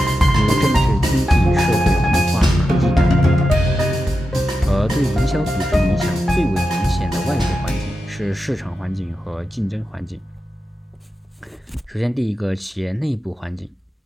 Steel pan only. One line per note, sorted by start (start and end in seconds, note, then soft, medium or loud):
0.07 0.14 C6 medium
0.21 0.27 C6 loud
0.28 0.35 C6 medium
0.36 0.41 C6 medium
0.42 0.49 C6 medium
0.50 0.57 C6 medium
0.58 0.63 C6 medium
0.64 0.72 C6 medium
0.74 1.32 A#5 loud
1.28 1.56 G#5 loud
1.57 1.63 G#5 loud
1.64 1.71 G#5 medium
1.73 1.80 G#5 medium
1.81 1.86 G#5 medium
1.87 1.95 G#5 medium
1.96 2.03 G#5 medium
2.04 2.11 G#5 medium
2.13 3.20 G#5 loud
2.97 3.03 F5 medium
3.04 3.10 F5 medium
3.11 3.17 F5 medium
3.19 3.25 F5 medium
3.26 3.32 F5 medium
3.33 3.40 F5 medium
3.41 3.49 F5 medium
3.50 3.78 D#5 medium
3.79 4.36 D#5 medium
4.33 5.19 C5 medium
5.16 5.22 F5 medium
5.23 5.30 F5 medium
5.31 5.38 F5 medium
5.40 5.46 F5 medium
5.47 5.54 F5 medium
5.55 5.61 F5 medium
5.62 5.70 F5 medium
5.72 6.01 D#5 medium
6.00 6.12 F5 medium
6.28 6.54 G#5 medium
6.56 6.61 G#5 medium
6.62 6.69 G#5 medium
6.70 6.76 G#5 medium
6.78 6.84 G#5 medium
6.85 6.91 G#5 medium
6.92 6.99 G#5 soft
7.00 7.06 G#5 medium
7.07 7.14 G#5 soft
7.15 7.21 G#5 medium
7.22 7.28 G#5 soft
7.29 7.36 G#5 medium
7.37 7.42 G#5 medium
7.44 7.51 G#5 medium
7.52 7.60 G#5 medium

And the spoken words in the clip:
如政治、经济、社会、文化、科技等。而对营销组织影响最为明显的外部环境是市场环境和竞争环境。首先，第一个，企业内部环境，